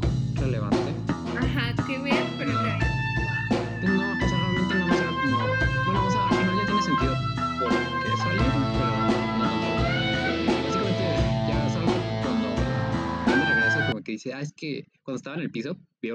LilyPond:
<<
  \new Staff \with { instrumentName = "Lead electric guitar" } { \time 4/4 \key a \dorian \tempo 4 = 86 r2. e''8. e''16 | a''4. a''8 b''8. a''16 c''8. c''16~ | c''8 b'8 c''4 e''4 c''8. c''16 | e''4. e''8 fis''8. e''8. r8 |
r2. g''8. fis''16 | }
  \new Staff \with { instrumentName = "Distorted electric guitar" } { \time 4/4 \key a \dorian r1 | r1 | r1 | a,8 a'8 e'8 a'8 c'8 e'8 a'8 e'8 |
a,8 a'8 e'8 a'8 c'8 e'8 a'8 e'8 | }
  \new Staff \with { instrumentName = "Fingered electric bass" } { \clef bass \time 4/4 \key a \dorian a,,4. e,8. a,,16 e,4 a,16 a,,16 | a,,4. e,8. a,,16 e,4 a,16 a,,16 | a,,4. e,8. a,,16 e,4 a,16 a,,16 | a,,4. e,8. a,,16 e,4 a,16 a,,16 |
a,,4. e,8. a,,16 e,4 a,16 a,,16 | }
  \new DrumStaff \with { instrumentName = "Drums" } \drummode { \time 4/4 <hho bd>8 <hho bd>8 <hho sn>8 hho16 sn16 <hho bd>8 hho8 <hho sn>8 hho8 | <hho bd>8 <hho bd>8 <hho sn>8 hho8 <hho bd>8 hho8 <hho sn>8 hho8 | <hho bd>8 <hho bd>8 <hho sn>8 hho8 <hho bd>8 hho8 <hho sn>8 hho8 | <hho bd>8 <hho bd>8 <hho sn>8 hho16 sn16 <hho bd>8 hho8 <hho sn>8 hho8 |
<hho bd>8 <hho bd>8 <hho sn>8 hho8 <hho bd>8 hho8 <hho sn>8 hho8 | }
>>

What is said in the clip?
relevante. Ajá, que ver, pero en realidad no. Pues no, o sea, realmente nada más era como, bueno, o sea, al final ya tiene sentido por qué salieron, pero no tanto. Eh, y básicamente ya sale cuando la van de regreso, como que dice, ah, es que cuando estaba en el piso, vio